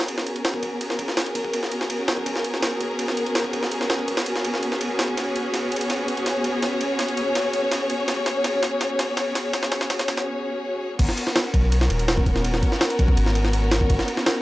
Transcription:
Already playing: B3 C#4 F#4 G#4 A#4
0.08 ride
0.18 snare
0.26 ride
0.36 ride
0.45 snare, ride
0.54 kick
0.63 kick, ride
0.81 ride
0.90 snare
0.99 kick, ride
1.08 snare
1.17 snare, ride
1.26 ride
1.35 kick, ride
1.45 kick
1.53 ride
1.63 snare
1.72 ride
1.81 snare
1.90 ride
2.08 snare, ride
2.17 kick
2.26 kick, ride
2.36 snare
2.44 ride
2.54 snare
2.63 snare, ride
2.81 kick, ride
2.99 ride
3.08 snare
3.17 ride
3.26 ride
3.35 snare, ride
3.44 kick
3.53 kick, ride
3.63 snare
3.71 ride
3.81 snare
3.90 snare, ride
3.99 kick
4.08 kick, ride
4.17 snare, ride
4.26 ride
4.36 snare
4.45 ride
4.54 snare
4.63 ride
4.72 snare
4.81 ride
4.99 snare, ride
5.08 kick
5.17 C#5, snare, ride
5.36 ride
5.54 snare, ride
5.72 ride
5.76 ride
5.81 ride
5.90 snare, ride
6.08 ride
6.17 ride
6.26 snare, ride
6.44 ride
6.62 snare, ride
6.81 ride
6.99 snare, ride
7.08 ride
7.17 ride
7.35 snare, ride
7.53 ride
7.71 snare, ride
7.90 ride
8.08 snare, ride
8.26 snare, ride
8.44 snare, ride
8.63 snare, ride
8.81 snare, ride
8.99 snare, ride
9.17 snare, ride
9.35 snare, ride
9.53 snare, ride
9.63 snare
9.72 snare, ride
9.81 snare
9.90 snare, ride
9.99 snare, ride
10.08 snare, ride
10.18 snare
10.99 G#1 B3 C#4 F#4 A#4, kick, crash, ride
11.09 snare
11.17 ride
11.27 snare
11.36 snare, ride
11.54 B1, kick, ride
11.72 ride
11.81 snare
11.90 D#1, ride
11.99 ride
12.08 snare, ride
12.17 kick
12.26 kick, ride
12.36 snare
12.44 ride
12.54 snare
12.63 kick, ride
12.72 snare
12.81 snare, ride
12.90 ride
12.99 B1, kick, ride
13.08 kick
13.17 G#1, ride
13.26 snare
13.35 ride
13.45 snare
13.53 ride
13.71 snare, ride
13.81 kick
13.90 G#1, kick, ride
13.99 snare
14.08 ride
14.17 snare
14.26 snare, ride

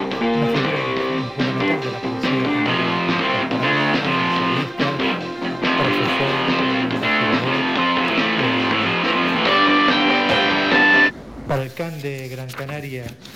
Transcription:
0.00 C2 G3 C4 G4
0.10 C2 C3 G3 C4 G4, kick, open hi-hat
0.21 A#2 G3 A#3 C4 F4 G4 A#4
0.33 open hi-hat
0.44 G3 C4 G4
0.53 C2 C3 G3 C4 G4, snare, open hi-hat
0.64 C2 C3 G3 C4, kick
0.76 C3 G3 C4, open hi-hat
0.80 G4
0.87 G3 C4 G4
0.97 C3 G3 C4 G4, kick, open hi-hat
1.18 C3 G3 C4, muted overdriven electric guitar stroke, muted picked electric bass stroke, open hi-hat
1.22 G4
1.30 G3 C4 G4
1.39 C2 C3 G3 C4 G4, snare, open hi-hat
1.60 G2 C3 G3 C4 D4, kick, open hi-hat
1.64 G4
1.70 C2 C3 G3 C4 G4
1.75 G3
1.81 C3 G3 C4 G4, open hi-hat
1.92 G3 C4 G4
2.03 C2 C3 G3, open hi-hat
2.13 G3 C4 G4
2.23 C2 C3 G3 C4 G4, snare, open hi-hat
2.44 D2 C3 D3 G3 A3 C4 D4, kick, open hi-hat
2.49 G4
2.55 G3 C4 G4
2.66 F1 F2 C3 F3 C4 F4 C5, kick, open hi-hat
2.87 F3 C4 F4 C5, open hi-hat
2.98 C4 F4 C5
3.08 F3 C4 F4 C5, snare, open hi-hat
3.19 C2 C3 G3 C4, kick
3.29 F3 C4 F4 C5, open hi-hat
3.40 F1 F2 C3 F4 C5
3.44 C4
3.51 F1 F2 C3 F3 C4 F4 C5, kick, open hi-hat
3.62 D2 D3 A3 D4 F4 C5
3.66 C4
3.73 open hi-hat
3.84 C4 F4 C5
3.94 F1 F2 C3 F3 C4 F4, snare, open hi-hat
3.98 C5
4.05 F1 F2 C3 F3, kick
4.16 F3 C4 F4 C5, open hi-hat
4.27 C4 F4 C5
4.36 F3 C4 F4 C5, kick, open hi-hat
4.58 F3 C4 F4, muted overdriven electric guitar stroke, muted picked electric bass stroke, snare, open hi-hat
4.62 C5
4.70 C4 F4 C5
4.78 F1 F2 C3 F3 C4 F4, snare, open hi-hat
4.83 C5
4.99 C2 C3 F3 G3 C4, kick, open hi-hat
5.03 F4 C5
5.10 F1 F2 C3 F4 C5
5.15 C4
5.21 F3 C4, open hi-hat
5.25 F4 C5
5.34 C4 F4 C5
5.42 F1 F2 C3, open hi-hat
5.54 C4 F4 C5
5.62 F1 F2 C3 F3 C4, snare, open hi-hat
5.66 F4 C5
5.84 G1 G2 D3 F3 G3 C4 F4, kick, open hi-hat
5.88 C5
5.96 C4 F4 C5
6.05 F1 F2 C3 F3 C4 F4, kick, open hi-hat
6.09 C5
6.27 F3 C4 F4 C5, snare, open hi-hat
6.38 C4 F4 C5
6.48 F3 C4 F4 C5, snare, open hi-hat
6.58 C2 C3 G3 C4, kick
6.69 F3 C4 F4 C5, open hi-hat
6.80 F1 F2 C3 F4 C5
6.84 C4
6.90 F1 F2 C3 F3 C4 F4 C5, kick, open hi-hat
7.01 D2 D3 A3 C4 D4 F4 C5
7.12 open hi-hat
7.22 C4 F4 C5
7.33 F1 F2 C3 F3 C4 F4 C5, snare, open hi-hat
7.44 F1 F2 C3 F3, kick
7.53 F3 C4 F4 C5, open hi-hat
7.65 C4 F4 C5
7.75 F2 F3 C4 F4 C5, kick, open hi-hat
7.97 F1 F2 C3 F3 C4 F4 C5, kick, open hi-hat
8.08 A1 A2 E3 C4 F4 C5
8.17 A1 A2 E3 F3 A3 C4 F4 C5, snare, open hi-hat
8.39 F1 F2 C3 F3 C4 F4, kick, open hi-hat
8.44 C5
8.50 C4 F4 C5
8.60 F3 C4 F4 C5, open hi-hat
8.70 A1 A2 E3 C4 F4 C5, kick
8.82 F1 F2 C3 F3, open hi-hat
8.92 C4 F4 C5
9.02 A1 A2 E3 F3 C4 F4 C5, snare
9.14 F1 F2 C3 F3, high tom
9.23 F3 C4 F4 C5, mid tom
9.34 A1 A2 E3 F4 C5, floor tom
9.38 C4
9.45 G1 G2 D3 G3 B3 D4 G4 B4 D5, kick, crash, cowbell
9.66 G1 G2 D3 G3 G4 B4 D5, open hi-hat, cowbell
9.77 G3 B3 D4 G4
9.87 G1 G2 D3 G3 B3 D4 G4 B4 F5 G5, snare, open hi-hat, cowbell
10.09 G1 G2 D3 G3 G4 B4 D5, open hi-hat, cowbell
10.20 G3 B3 D4 G4
10.29 D2 G2 D3 G3 G4 G5, kick, open hi-hat, cowbell
10.34 B4 F5
10.41 G3 B3 D4 G4
10.50 G1 G2 D3 G3 B3 D4 G4, kick, open hi-hat
10.55 G4 B4 E5
10.71 G1 G2 D3 G3 B3 D4 G4 B4 A5, snare, open hi-hat, cowbell
10.75 F5
10.93 F2 G2 D3 G3 B3 D4 G4 B4 E5, open hi-hat
11.05 G3 B3 D4 G4

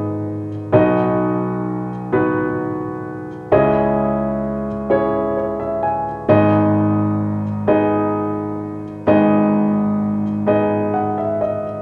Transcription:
Already playing: G#1 G#2 B3 D#4 G#4 D#5
0.72 B1 B2 B3 D#4 F#4 D#5
2.12 B3 D#4 F#4 B4
3.52 C#2 C#3 C#4 E4 G#4 D#5
4.90 C#4 E4 G#4 C#5
5.37 C#5
5.60 E5
5.83 G#5
6.29 G#1 G#2 B3 D#4 G#4 D#5
7.67 B3 D#4 G#4 D#5
9.07 G#1 G#2 B3 D#4 G#4 D#5
10.46 B3 D#4 G#4 D#5
10.94 F#5
11.18 E5
11.41 D#5

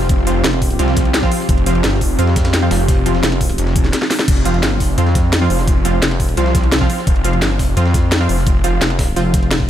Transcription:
Already playing: F3 C4 F4 G4
0.01 snare
0.09 F1, kick, closed hi-hat, ride
0.27 F3 C4 F4, closed hi-hat, ride
0.44 F1, snare, closed hi-hat, ride
0.53 ride
0.62 kick, open hi-hat, ride
0.70 ride
0.79 C2 F3 C4 F4, closed hi-hat, ride
0.88 snare
0.97 kick, snare, closed hi-hat, ride
1.05 ride
1.14 snare, closed hi-hat, ride
1.23 F3 C4 F4, kick, snare
1.32 open hi-hat, ride
1.40 snare
1.49 F1, kick, closed hi-hat, ride
1.58 ride
1.66 F3 C4 F4, closed hi-hat, ride
1.75 ride
1.84 G1, snare, closed hi-hat, ride
2.01 F1, kick, open hi-hat
2.19 F2 F3 C4 F4, closed hi-hat, ride
2.27 snare
2.36 kick, snare, closed hi-hat, ride
2.45 snare, ride
2.54 snare, closed hi-hat, ride
2.62 F3 C4 F4
2.71 F1, snare, open hi-hat, ride
2.88 F1, kick, closed hi-hat, open hi-hat
3.06 F3 C4 F4, closed hi-hat, ride
3.15 snare
3.23 F1, snare, closed hi-hat, ride
3.32 snare, ride
3.41 kick, open hi-hat, ride
3.50 snare, ride
3.58 F1, closed hi-hat, ride
3.67 snare
3.76 kick, closed hi-hat, ride
3.84 snare, ride
3.93 snare, closed hi-hat, ride
4.02 snare
4.11 snare, open hi-hat, ride
4.19 snare
4.28 F1, kick, closed hi-hat, crash, ride
4.37 ride
4.45 F3 C4 F4, closed hi-hat, ride
4.54 ride
4.63 G1, snare, closed hi-hat, ride
4.80 F1, kick, open hi-hat
4.98 F2 F3 C4 F4, closed hi-hat, ride
5.06 snare
5.15 kick, snare, closed hi-hat, ride
5.33 snare, closed hi-hat, ride
5.41 F3 C4 F4
5.50 F1, open hi-hat, ride
5.59 snare
5.68 F1, kick, closed hi-hat, ride
5.85 F3 C4 F4, closed hi-hat, ride
6.02 F1, snare, closed hi-hat, ride
6.11 snare, ride
6.20 kick, open hi-hat, ride
6.29 ride
6.37 C2 F3 C4 F4, closed hi-hat, ride
6.46 snare
6.55 kick, snare, closed hi-hat, ride
6.63 ride
6.72 snare, closed hi-hat, ride
6.81 F3 C4 F4, kick, snare
6.90 open hi-hat, ride
6.98 snare
7.07 F1, kick, closed hi-hat, ride
7.16 ride
7.24 F3 C4 F4, closed hi-hat, ride
7.33 ride
7.42 G1, snare, closed hi-hat, ride
7.59 F1, kick, open hi-hat
7.77 F2 F3 C4 F4, closed hi-hat, ride
7.86 snare
7.94 kick, snare, closed hi-hat, ride
8.12 snare, closed hi-hat, ride
8.20 F3 C4 F4
8.29 F1, open hi-hat, ride
8.38 snare
8.47 F1, kick, closed hi-hat, ride
8.64 F3 C4 F4, closed hi-hat, ride
8.81 F1, snare, closed hi-hat, ride
8.90 snare, ride
8.99 kick, snare, open hi-hat, ride
9.16 F1 F3 C4 F4, closed hi-hat, open hi-hat
9.34 kick, snare, closed hi-hat, ride
9.43 ride
9.51 snare, closed hi-hat, ride
9.60 kick, snare

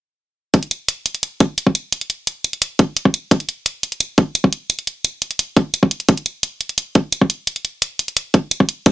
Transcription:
0.54 kick, closed hi-hat
0.63 closed hi-hat
0.71 closed hi-hat
0.88 closed hi-hat
1.06 closed hi-hat
1.15 closed hi-hat
1.23 closed hi-hat
1.40 kick, closed hi-hat
1.58 closed hi-hat
1.67 kick
1.75 closed hi-hat
1.92 closed hi-hat
2.01 closed hi-hat
2.10 closed hi-hat
2.27 closed hi-hat
2.44 closed hi-hat
2.53 closed hi-hat
2.62 closed hi-hat
2.79 kick, closed hi-hat
2.97 closed hi-hat
3.05 kick
3.14 closed hi-hat
3.31 kick, closed hi-hat
3.40 closed hi-hat
3.49 closed hi-hat
3.66 closed hi-hat
3.83 closed hi-hat
3.92 closed hi-hat
4.00 closed hi-hat
4.18 kick, closed hi-hat
4.35 closed hi-hat
4.44 kick
4.53 closed hi-hat
4.70 closed hi-hat
4.79 closed hi-hat
4.87 closed hi-hat
5.05 closed hi-hat
5.22 closed hi-hat
5.31 closed hi-hat
5.39 closed hi-hat
5.57 kick, closed hi-hat
5.74 closed hi-hat
5.83 kick
5.91 closed hi-hat
6.00 closed hi-hat
6.09 kick, closed hi-hat
6.17 closed hi-hat
6.26 closed hi-hat
6.43 closed hi-hat
6.61 closed hi-hat
6.69 closed hi-hat
6.78 closed hi-hat
6.95 kick, closed hi-hat
7.12 closed hi-hat
7.22 kick
7.30 closed hi-hat
7.47 closed hi-hat
7.56 closed hi-hat
7.65 closed hi-hat
7.82 closed hi-hat
7.99 closed hi-hat
8.08 closed hi-hat
8.17 closed hi-hat
8.34 kick, closed hi-hat
8.51 closed hi-hat
8.60 kick
8.69 closed hi-hat
8.86 kick, closed hi-hat

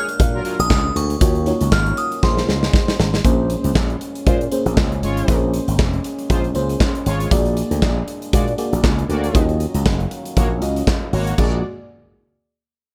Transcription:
Already playing: G#3 A#3 D4 F6
0.09 closed hi-hat
0.20 A#2, kick, closed hi-hat
0.34 F#3 F4 A#4
0.45 F#3 F4 A#4, closed hi-hat
0.59 A#1 D#6, closed hi-hat
0.70 C#2, kick, snare, clap
0.96 D2 C#6, closed hi-hat
1.10 closed hi-hat
1.21 D#2 D#3 F#3 A#3 C#4 D#4 F4 F#4 C#5 F5, kick, closed hi-hat
1.35 closed hi-hat
1.46 A#3 D#4 F4 F#4 C#5, closed hi-hat
1.61 C#2, closed hi-hat
1.72 G#1 F6, kick, snare, clap
1.86 closed hi-hat
1.97 D#6, closed hi-hat
2.12 closed hi-hat
2.22 A#1 G#3 A#3 C#4 F4 G#4 C5 C6, kick, snare
2.37 snare
2.48 C#2, snare
2.63 snare
2.73 kick, snare
2.88 snare
2.99 G#1, snare
3.14 snare
3.24 A#1 G#3 A#3 C#4 G#4 C5, kick, closed hi-hat
3.50 closed hi-hat
3.64 C#2, closed hi-hat
3.75 A#1, kick, snare, clap
3.90 closed hi-hat
4.01 closed hi-hat
4.15 closed hi-hat
4.26 A#2 G#3 F4 C5, kick, closed hi-hat
4.41 closed hi-hat
4.51 A#3 C#4 G#4 C5, closed hi-hat
4.66 A#1, closed hi-hat
4.77 C#2, kick, snare, clap
4.92 closed hi-hat
5.02 G#1 G#3 F4 C#5, closed hi-hat
5.17 closed hi-hat
5.28 A#1 A#3 C#4 G#4 C5, kick, closed hi-hat
5.54 closed hi-hat
5.68 G#1, closed hi-hat
5.79 F1, kick, snare, clap
5.93 closed hi-hat
6.04 closed hi-hat
6.19 closed hi-hat
6.30 A#1 G#3 F4 C5, kick, closed hi-hat
6.44 closed hi-hat
6.55 C#2 A#3 C#4 G#4 C5, closed hi-hat
6.69 closed hi-hat
6.80 kick, snare, clap
6.95 closed hi-hat
7.06 G#1 G#3 F4 C#5, closed hi-hat
7.20 closed hi-hat
7.31 A#1 A#3 D4 F#4 G#4 D5, kick, closed hi-hat
7.45 closed hi-hat
7.57 closed hi-hat
7.71 D2, closed hi-hat
7.82 A#1, kick, snare, clap
8.08 closed hi-hat
8.22 closed hi-hat
8.33 A#2 G#3 F#4 D5, kick, closed hi-hat
8.48 closed hi-hat
8.58 A#3 F#4 G#4 D5, closed hi-hat
8.73 A#1, closed hi-hat
8.84 C#2, kick, snare, clap
8.99 closed hi-hat
9.09 D2 A#3 F#4 D5, closed hi-hat
9.24 closed hi-hat
9.34 D#2 D#3 F#3 C#4 F4 F#4 D#5 F5, kick, closed hi-hat
9.49 closed hi-hat
9.60 closed hi-hat
9.74 C#2, closed hi-hat
9.86 F#1, kick, snare, clap
10.00 closed hi-hat
10.11 closed hi-hat
10.25 closed hi-hat
10.37 A#1 A#3 F#4 C#5, kick, closed hi-hat
10.62 C#2 C#4 F4 F#4 D#5, closed hi-hat
10.76 closed hi-hat
10.87 kick, snare, clap
11.13 G#1 A#3 F#4 C#5, open hi-hat
11.27 closed hi-hat
11.38 A#1 A#2 G#3 A#3 D4 F#4 G#4 D5, kick, crash

